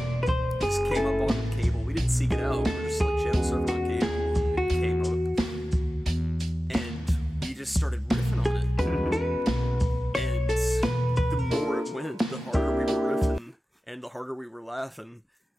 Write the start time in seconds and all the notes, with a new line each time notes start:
Already playing: E1 D5
0.23 B4, shaker
0.27 C5, kick
0.60 F#1 G#4, closed hi-hat
0.91 A3 C#4 E4 B4, closed hi-hat, shaker
0.96 A4 G#5
1.28 A1, snare, closed hi-hat
1.63 kick, shaker
1.97 B1, closed hi-hat
2.31 A3 C#4 D#4 F#4 G#4, kick, shaker
2.65 D#2 A4, snare, closed hi-hat
2.99 G#4, kick, shaker
3.33 E2 G#3 B3 C#4 F#4, kick, closed hi-hat
3.68 F#4, closed hi-hat, shaker
4.01 D#2 G#4, snare, closed hi-hat
4.35 kick, shaker
4.57 F#4
4.70 E2, closed hi-hat
5.04 shaker
5.38 D#2, snare, closed hi-hat
5.72 kick, shaker
6.06 E2, closed hi-hat
6.40 closed hi-hat, shaker
6.74 D#2, snare, closed hi-hat
7.08 kick, shaker
7.42 C#2, closed hi-hat
7.76 kick, shaker
8.10 B1, snare, closed hi-hat
8.45 G#4, shaker
8.78 G#3 B3 C#4 F#4 B4, kick, closed hi-hat
9.12 B4, shaker
9.33 muted upright bass stroke
9.46 B1, snare, closed hi-hat
9.80 kick, shaker
10.15 B1 C#5, closed hi-hat
10.49 A4, closed hi-hat, shaker
10.83 E1 B4, snare, closed hi-hat
11.17 B4, kick, shaker
11.39 A#4
11.50 A#3 D4 F4 A4, closed hi-hat
11.86 shaker
12.19 snare, closed hi-hat
12.53 A#3 D4 E4 G4, kick, shaker
12.87 A#3 D4 E4 G4, closed hi-hat
13.21 kick, shaker